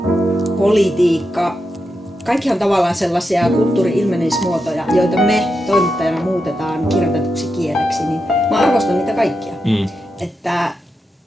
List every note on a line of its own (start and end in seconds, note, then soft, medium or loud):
0.04 3.45 F#2 medium
0.04 3.46 F#3 soft
0.04 3.44 A#3 medium
0.08 3.48 E4 medium
3.41 6.85 B2 medium
3.41 6.87 A#3 medium
3.49 6.88 C#4 medium
3.49 4.87 D#4 medium
4.32 4.84 A#5 medium
4.87 6.88 F3 soft
4.87 6.87 B3 soft
4.87 6.88 D#4 soft
4.87 5.18 G#5 medium
5.17 6.84 D#5 medium
5.17 5.30 F#5 medium
5.73 6.54 C#6 loud
6.83 10.22 G2 medium
6.83 8.55 G3 medium
6.89 10.22 B3 medium
6.89 10.22 F4 medium
7.75 8.26 G5 medium
8.30 8.36 F5 medium
8.57 10.22 G3 soft
8.57 10.22 D4 soft
8.57 10.22 B4 medium
8.57 9.95 G5 medium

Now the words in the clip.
politiikka, kaikki on tavallaan sellaisia kulttuuri-ilmenemismuotoja, joita me toimittajana muutetaan kirjoitetuksi kieleksi, niin mä arvostan niitä kaikkia. Mm. Että